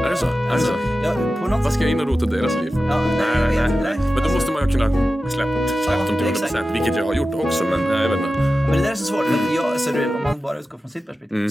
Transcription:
Already playing: C#5
0.19 B1 G#3 B4
0.52 F#3 B3 D#4
0.84 A#1
1.16 F#3 B3 D#4 F#4
1.46 G#1 B3 G#4
1.79 G#3 B3 D#4
2.10 D#2
2.41 G#3 B3 D#4
2.47 C#5
2.70 E1 D#4
2.76 B4
3.05 G#3 B3 E4
3.34 E1
3.66 G#3 B3 E4 A#4
3.94 F#1 C#4 C#5
4.27 B3 C#4 F#4
4.58 F#1 C#4
4.93 A#3 C#4 F#4 C#5
5.17 C#5
5.22 B1 D#4 B4
5.55 B3 D#4 F#4
5.87 F#2
6.19 B3 D#4 F#4
6.49 E2 E4 G#4
6.79 B3 E4 G#4
7.13 E2
7.42 B3 E4 G#4 C#5
7.73 F#2 C#4
8.04 A#3 C#4 F#4
8.37 C#2
8.68 A#3 C#4 F#4
8.98 D#4 B4
9.29 B3 D#4 F#4
9.63 B3
9.93 B3 D#4 F#4 A#4
10.20 G3
10.25 B1 G#3 G#4

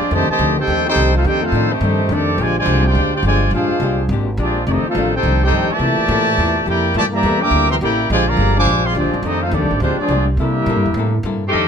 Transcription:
Already playing: C4 F4 G#4 D5
0.11 F2 C3 D#3 A3 D4 G4 C5 D#5 A5
0.29 C3 D#3 A3 G4 C5 D#5 A5, muted upright bass stroke
0.39 D2 F2 D#3 A3 D4
0.58 C4 D#4 G4 A4 C5 G5
0.67 D#2 F2 D#3 A3 D4
0.87 C4 D#4 G4 A4 C5 G5
0.96 C2 F2 D#3 A3 D4
1.16 A3 C4 D#4 F4 A4 C5 F5
1.24 F2 D#3 A3 C4 D4 D#4 G4 A4 C5 G5
1.42 A3 C4 D#4 F4 A4 C5 F5
1.52 F2 A2 D#3 A3 D4
1.71 D#3 A3 C4 D#4 G4 C5
1.81 F2 G2 D#3 A3 D4
2.09 F2 D#3 A3 D4
2.13 C4 G4 A4 D5
2.38 A#1 A#2 D3 F3 G#3 D4 F4 G4
2.42 C5 D5 G#5
2.59 D3 F3 G#3 F4 C5 D5 G#5
2.66 C2 A#2 G#3 D4 G4
2.87 G#3 D4 F4 G4 C5 D5 G5
2.95 D2 A#2 G#3 D4
2.99 G4
3.15 G#3 D4 F4 G4 C5 D5 G5
3.23 G1 A#2 D3 F3 G#3 D4 F4 G4 C5 D5
3.27 G#5
3.51 A#1 A#2 G#3 D4 F4 G#4 C5 F5
3.55 G4
3.69 muted upright bass stroke
3.80 C2 A#2 G#3 D4 G4
4.09 G#1 A#2 G#3 D4
4.13 G4
4.37 A#1 A#2 F3 G#3 D4 G4
4.41 C4 F4 G#4 D5
4.66 F1 F2 D#3 A3 C4 D4 D#4 D5
4.71 C4 G4 A4 D#5
4.84 A3 C4 F4, muted upright bass stroke
4.89 D#4 A4 C5 F5
4.95 A1 F2 D#3 A3 D4
5.15 C4 D#4 G4 A4 C5 G5
5.23 C2 F2 D#3 A3 D4
5.44 C4 D#4 G4 A4 C5 G5
5.50 F2 G2 D#3 A3 D4
5.69 G4 D5 E5 A5, muted upright bass stroke
5.73 A#2 E3 A3
5.79 C3 A#3 E4
5.83 A4
5.98 muted upright bass stroke
6.08 A2 C3 A#3 E4 A4
6.38 E2 C3 A#3 E4 A4
6.66 F2 C3 A#3 E4 G4 A4 A#4 D5 G5
6.94 G2 A#2 C3 E3 A3 A#3 E4 G4 A4 D5 E5 A5
7.11 E3 G3 A#3 D5 E5 A#5
7.16 G4
7.23 E2 C3 A#3 E4 A4
7.42 G3 A#3 D4 A#4 E5 G5 D6
7.51 D2 C3 A#3 E4
7.55 A4
7.69 E3 G3 C4 A#4 E5 G5 C6
7.81 A1 C3 A#3 E4 G4 A4 A#4 D5 G5
8.10 A#1 A#2 D3 F3 G#3 D4 F4 G4 C5 D5 G#5
8.28 D3 F3 A#3 G#4 D5 F5 A#5
8.37 G1 A#2 G#3 D4 G4
8.57 F3 G#3 D4 C5 F5 G#5 D6
8.65 A#1 A#2 G#3 D4
8.69 G4
8.85 F3 G#3 C4 G#4 D5 F5 C6
8.95 D2 A#2 F3 G#3 C4 D4 F4 G4 G#4 D5
9.04 A#1
9.14 G#1
9.23 F2 D#3 A3 C4 D4 D#4 G4 A4 D#5
9.43 A3 C4 D#4 F4 A4 C5 F5
9.51 D#2 F2 D#3 A3 C4 D4 G4 A4 D5
9.62 C2
9.71 A1
9.80 D2 A#2 F3 G#3 C4 D4 F4 G4 C5
9.98 F3 G#3 C4 D4 F4 G#4 D5, muted upright bass stroke
10.08 C2 A#2 G#3 D4 G4
10.37 C3 G3 A#3 D4 E4 G4 A4 A#4 E5
10.66 A#2 C3 A#3 E4 A4
10.76 G2
10.86 E2
10.94 A2 C3 A#3
10.98 E4 A4
11.23 G2 C3 A#3 E4 A4
11.47 D#3 A3 C4 G4
11.52 F2 D#3 A3 D4 A4 D5 D#5 G5

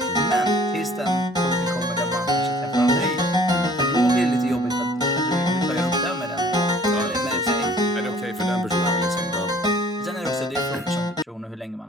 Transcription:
0.01 A#4
0.15 A#3 G#4
0.31 F#4
0.46 G#3
1.06 F#3
1.36 F3 G#4
1.51 A#4
1.66 C5
1.81 C#5
1.97 A#4
2.12 C5
2.28 C#3 F#5
2.73 B2
2.88 C#3 A#4
3.03 D#3
3.18 F3 C#5
3.33 F#3
3.48 F3 F5
3.64 D#3
3.79 C#3 D#5
3.95 B2
4.09 C#5
4.70 B4
5.01 C#3 A#4
5.17 D#3
5.31 F3
5.46 F#3
5.61 D#3
5.77 F3
5.92 C#4 G#4
6.38 F#4
6.53 F3 G#4
6.69 A#4
6.84 G#3 C5
7.00 C#5
7.15 C4 C5
7.31 A#4
7.47 A#3 G#4
7.62 F#4
7.77 G#3
8.40 F#3
8.71 F3 G#4
8.86 A#4
9.02 C5
9.17 C#5
9.33 A#4
9.49 C5
9.64 G#3 D#5
10.26 C3
10.55 C#3 F5
10.87 F3
11.17 D#3

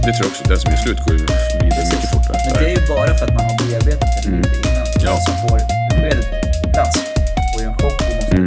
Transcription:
Already playing: A#2
0.03 F5, closed hi-hat
0.13 closed hi-hat
0.24 C#5, snare, closed hi-hat
0.34 closed hi-hat
0.45 A#1, kick, closed hi-hat
0.55 closed hi-hat
0.66 A#1 F5, kick, closed hi-hat
0.71 closed hi-hat
0.76 closed hi-hat
0.82 closed hi-hat
0.87 closed hi-hat
0.97 C#2
1.08 A#1 C#5, kick, closed hi-hat
1.18 closed hi-hat
1.29 A#1 D#5, kick, snare
1.39 closed hi-hat
1.50 closed hi-hat
1.60 A#1, kick
1.71 F5, open hi-hat
1.81 closed hi-hat
1.92 snare, closed hi-hat
2.02 closed hi-hat
2.13 A#1, kick, closed hi-hat
2.23 closed hi-hat
2.34 F5, closed hi-hat
2.39 closed hi-hat
2.44 closed hi-hat
2.49 closed hi-hat
2.55 A#1 D#5, kick, closed hi-hat
2.76 A#1 C#5, kick, closed hi-hat
2.86 closed hi-hat
2.97 A#2 D#5
3.07 A#1, kick, closed hi-hat
3.18 closed hi-hat
3.28 A#2, kick
3.39 F5, closed hi-hat
3.49 closed hi-hat
3.60 C#5, snare, closed hi-hat
3.70 closed hi-hat
3.81 A#1, kick, closed hi-hat
3.91 closed hi-hat
4.01 A#1 F5, kick, closed hi-hat
4.07 closed hi-hat
4.12 closed hi-hat
4.17 closed hi-hat
4.22 closed hi-hat
4.43 A#1 C#5, kick, closed hi-hat
4.54 closed hi-hat
4.64 A#1 D#5, kick, snare
4.75 closed hi-hat
4.86 A1, closed hi-hat
4.92 F2, kick, closed hi-hat
4.99 closed hi-hat
5.06 F5, open hi-hat
5.17 closed hi-hat
5.27 snare, closed hi-hat
5.38 A#2, closed hi-hat
5.48 A#1, kick, closed hi-hat
5.59 closed hi-hat
5.69 A#2 F5, closed hi-hat
5.90 A#1 D#5, kick, closed hi-hat
6.11 D#1 C#5, kick, closed hi-hat
6.22 closed hi-hat
6.32 D#5
6.43 D#2, kick, closed hi-hat
6.53 closed hi-hat
6.64 D#2, kick
6.74 F5, closed hi-hat
6.85 closed hi-hat
6.95 D#5, snare, closed hi-hat
7.06 closed hi-hat
7.16 D#1, kick, closed hi-hat
7.27 closed hi-hat
7.37 D#1 F#5, kick, closed hi-hat
7.42 closed hi-hat
7.48 closed hi-hat
7.53 closed hi-hat
7.58 closed hi-hat
7.69 F#1
7.79 D#1 C#5, kick, closed hi-hat
7.90 closed hi-hat
8.00 D#1 D#5, kick, snare
8.11 closed hi-hat
8.21 closed hi-hat
8.32 D#1, kick

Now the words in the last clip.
Det tror jag också. Den som gör slut går ju vidare Precis. mycket fortare. Men det är ju bara för att man har bearbetat det lite innan. Och Ja. den som får beskedet på plats får ju en chock och måste Mm.